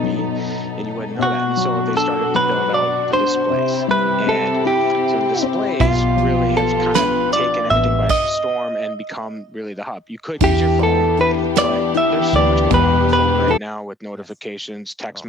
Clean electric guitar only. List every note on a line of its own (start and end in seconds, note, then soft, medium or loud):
0.00 0.38 D#4 medium
1.23 1.97 F#4 medium
1.97 2.36 A4 medium
2.36 2.71 B4 medium
2.74 3.13 D5 medium
3.13 3.86 C5 medium
3.91 4.29 B4 medium
4.29 4.64 A4 medium
4.67 5.48 G4 medium
5.81 6.57 F4 medium
6.57 6.96 A4 medium
6.95 7.33 B4 medium
7.33 7.70 D5 medium
7.70 8.10 E5 medium
8.10 8.93 D#5 medium
10.44 10.78 G4 medium
10.83 11.20 A4 medium
11.21 11.31 B4 medium
11.58 11.93 D5 loud
11.97 12.35 E5 medium
12.36 12.70 D5 medium
12.74 13.12 B4 medium
13.13 13.50 B4 medium
13.51 13.58 A4 medium